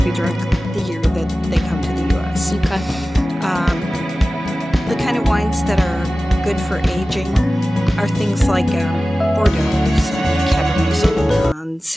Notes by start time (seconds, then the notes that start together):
Already playing: A2 E3 F#3 B3 C#4 B4
0.01 closed hi-hat
0.24 closed hi-hat, high conga
0.39 closed hi-hat
0.52 kick, snare
0.65 high conga
0.78 closed hi-hat, muted conga, low conga
0.92 closed hi-hat
1.03 D2 C#3 E3 F#3 A3 C#4 F#4, kick, closed hi-hat, muted conga
1.18 closed hi-hat
1.29 closed hi-hat, muted conga
1.44 closed hi-hat, high conga
1.56 kick, snare
1.72 high conga
1.83 closed hi-hat, muted conga, low conga
1.98 closed hi-hat
2.09 kick, closed hi-hat, muted conga, high conga
2.35 closed hi-hat, muted conga, high conga
2.50 closed hi-hat
2.63 kick, snare
2.76 high conga
2.89 closed hi-hat, low conga
3.03 closed hi-hat
3.15 E3 G#3 B3 C#4 E4, kick, closed hi-hat, muted conga
3.30 closed hi-hat
3.42 closed hi-hat, muted conga
3.55 closed hi-hat, high conga
3.68 kick, snare
3.82 closed hi-hat, high conga
3.94 closed hi-hat, muted conga, low conga
4.09 closed hi-hat
4.20 kick, closed hi-hat, muted conga, high conga
4.46 closed hi-hat, high conga
4.60 closed hi-hat
4.73 B3 E4, kick, snare, muted conga
4.87 C#4 F#4, closed hi-hat, high conga
5.00 C#4 G#4, closed hi-hat, muted conga, low conga
5.12 B3 E4, closed hi-hat
5.24 D2 E3 F3 A3 C#4 F#4, kick, closed hi-hat, muted conga
5.28 D2 F#3
5.53 closed hi-hat, muted conga
5.66 closed hi-hat, high conga
5.78 kick, snare
5.93 high conga
6.04 closed hi-hat, low conga
6.19 closed hi-hat
6.30 kick, closed hi-hat, high conga
6.46 closed hi-hat
6.56 closed hi-hat, high conga
6.72 closed hi-hat
6.84 kick, snare
6.97 high conga
7.09 snare, closed hi-hat, low conga
7.25 closed hi-hat
7.33 A2 E3 F#3 B3 C4 C#4 B4, kick, closed hi-hat
7.43 C#4
7.62 closed hi-hat
7.76 closed hi-hat, high conga
7.88 kick, snare, muted conga
8.03 high conga
8.15 open hi-hat, muted conga, low conga
8.30 closed hi-hat
8.40 F#2 E3 G#3 B3 C#4 G#4, kick, closed hi-hat, high conga
8.55 closed hi-hat
8.68 B4, closed hi-hat, muted conga, high conga
8.80 closed hi-hat
8.95 C#5
9.20 E5
9.45 D2 D3 F#3 A3 C#4 E4 C#5 F#5, kick, crash, muted conga, shaker
9.61 shaker
9.72 D2, closed hi-hat, shaker
9.86 closed hi-hat, high conga, shaker
9.98 kick, snare, shaker
10.12 closed hi-hat, high conga, shaker
10.25 E2, open hi-hat, muted conga, low conga, shaker
10.39 closed hi-hat, shaker
10.50 D2, kick, closed hi-hat, shaker
10.65 shaker
10.76 E2, closed hi-hat, muted conga, high conga, shaker
10.91 D4 G#4, closed hi-hat, shaker
11.03 E4 A4, kick, snare, muted conga, shaker
11.17 D2 G#4 C#5, closed hi-hat, high conga, shaker
11.29 A1 F#4 B4, snare, open hi-hat, muted conga, low conga, shaker
11.44 B1 E4 A4, closed hi-hat, shaker